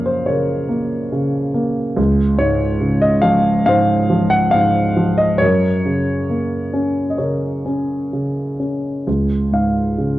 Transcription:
Already playing: F#2 C#3 F3 A#3 A#4 C#5 D#5 F5
0.06 C5
0.26 C#3 A#4 C#5
0.69 A#3
1.12 C#3
1.54 A#3
1.96 C#2
2.38 G#2 C#5
2.81 C#3
3.02 D#5
3.22 F3 F5
3.66 G#2 C5 F5
4.10 F3
4.30 F#5
4.51 G#2 F5
4.97 F3
5.18 D#5
5.38 F#2 A#4 C#5
5.85 C#3
6.30 A#3
6.73 C#4
7.10 D#5
7.18 C#3 A#4 C#5
7.65 C#4
8.13 C#3
8.60 C#4
9.07 C#2
9.52 G#2 F5
9.98 C#3

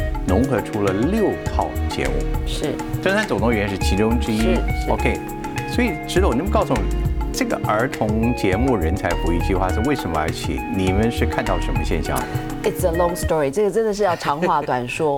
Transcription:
Already playing: D#1 D#3 A#3 D#4
0.15 C#4, low woodblock, shaker
0.20 F#4
0.28 D#2 A#4 C#5, closed hi-hat, darbuka tek, shaker
0.44 D#4, closed hi-hat, shaker
0.57 darbuka tek, low woodblock, shaker
0.73 finger snap, closed hi-hat, shaker
0.87 D#4 C#5, finger snap, closed hi-hat, darbuka ka, darbuka dum, shaker
1.03 kick, closed hi-hat, low woodblock, shaker
1.17 D#5, shaker
1.32 G#4, shaker
1.46 D#2 F#4, kick, closed hi-hat, low woodblock, shaker
1.61 D#4, closed hi-hat, darbuka tek
1.75 D#2, shaker
1.90 C#4, closed hi-hat, low woodblock, shaker
2.05 D#1 A#4, finger snap, closed hi-hat, shaker
2.20 D#4, closed hi-hat
2.34 kick, darbuka dum, low woodblock, shaker
2.50 shaker
2.64 D#4, closed hi-hat, shaker
2.79 finger snap, closed hi-hat, low woodblock, shaker
2.93 darbuka dum, shaker
3.08 G#4, closed hi-hat, darbuka tek, shaker
3.22 F#4, finger snap, closed hi-hat, low woodblock, shaker
3.38 D#4, kick, closed hi-hat, darbuka dum, shaker
3.52 F#5, kick, shaker
3.67 C#4, low woodblock, shaker
3.81 C#2 C#3 A#4 G#5, kick, closed hi-hat, shaker
3.97 G#3 D#4, closed hi-hat, darbuka tek
4.10 C#2, low woodblock, shaker
4.26 closed hi-hat, darbuka tek, shaker
4.39 G#1 D#4 F5, finger snap, closed hi-hat, shaker
4.56 closed hi-hat, low woodblock
4.68 F#5, kick, darbuka dum, shaker
4.85 G#4, shaker
4.98 C#2 F4 G#5, closed hi-hat, darbuka tek, low woodblock, shaker
5.14 D#4, closed hi-hat, shaker
5.27 darbuka tek, shaker
5.44 C#4, finger snap, closed hi-hat, low woodblock, shaker
5.56 A#4 G#5, finger snap, closed hi-hat, darbuka ka, darbuka dum, shaker
5.65 F4
5.73 D#4, kick, closed hi-hat, shaker
5.85 F5, low woodblock, shaker
6.03 shaker
6.16 C#2 D#4, kick, closed hi-hat, shaker
6.32 closed hi-hat, darbuka tek, low woodblock
6.46 C#2, shaker
6.61 G#4, closed hi-hat, darbuka tek, shaker
6.76 G#1 F4, finger snap, closed hi-hat, low woodblock, shaker
6.91 D#4, closed hi-hat, shaker
7.05 kick, darbuka dum, shaker
7.21 C#4, low woodblock, shaker
7.34 A#4, closed hi-hat, shaker
7.50 D#4, finger snap, closed hi-hat, shaker
7.63 darbuka dum, low woodblock, shaker
7.79 closed hi-hat, darbuka tek, shaker
7.93 A#4, finger snap, closed hi-hat, shaker
8.08 F4, kick, closed hi-hat, darbuka dum, low woodblock, shaker
8.23 C#5 G#5, kick, shaker
8.38 F4, closed hi-hat, shaker
8.52 D#2 D#3 F#4 F#5, kick, closed hi-hat, shaker
8.67 D#4, closed hi-hat, darbuka tek, low woodblock
8.82 D#2, shaker
8.96 C#4, closed hi-hat, darbuka tek, shaker
9.08 D#1 A#3 A#4 A#5, finger snap, closed hi-hat, low woodblock, shaker
9.26 D#4, closed hi-hat
9.40 G#5, kick, darbuka dum, shaker
9.55 low woodblock, shaker
9.64 D#4
9.69 D#2 D#4 F#5, closed hi-hat, darbuka tek, shaker
9.85 closed hi-hat, shaker
9.99 darbuka tek, low woodblock, shaker
10.14 G#4, finger snap, closed hi-hat, shaker
10.28 F#4, finger snap, closed hi-hat, darbuka ka, darbuka dum, shaker
10.44 D#4, kick, closed hi-hat, low woodblock, shaker
10.58 G#5, shaker
10.73 C#4, shaker
10.87 D#2 A#4 F#5, kick, closed hi-hat, low woodblock, shaker
11.03 D#4, closed hi-hat, darbuka tek
11.17 D#2, shaker
11.33 closed hi-hat, low woodblock, shaker
11.46 D#1 D#4 A#5, finger snap, closed hi-hat, shaker
11.62 closed hi-hat
11.76 G#5, kick, darbuka dum, low woodblock, shaker
11.91 G#4, shaker
12.05 F#4 F#5, closed hi-hat, shaker
12.20 D#4, finger snap, closed hi-hat, low woodblock, shaker
12.35 darbuka dum, shaker
12.50 C#4, closed hi-hat, darbuka tek, shaker
12.64 A#4, finger snap, closed hi-hat, low woodblock, shaker
12.79 D#4, kick, closed hi-hat, darbuka dum, shaker
12.93 D#5, kick, shaker
13.09 low woodblock, shaker
13.22 C#2 C#3 D#4 C#5, kick, closed hi-hat, shaker

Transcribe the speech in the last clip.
融合出了六套节目。是《登山总动员》是其中之一是。是 OK，所以石头，你们告诉我们，这个儿童节目人才福利计划是为什么而起？你们是看到什么现象？It's a long story，这个真的是要长话短说。